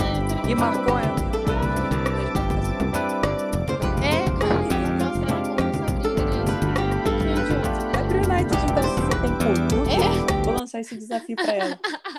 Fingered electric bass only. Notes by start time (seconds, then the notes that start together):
0.00 G1
0.44 C2
0.88 G1
1.17 G1
1.47 C2
1.91 C2
2.35 G1
2.80 C2
3.23 G1
3.53 F1
3.82 F1
4.27 F1
4.70 F2
5.15 F1
5.59 F2
5.88 C2
6.17 G1
6.62 G1
7.06 G2
7.50 G1
7.93 G1
8.23 F1
8.52 E1
8.97 E1
9.40 E2
9.84 E1
10.29 D2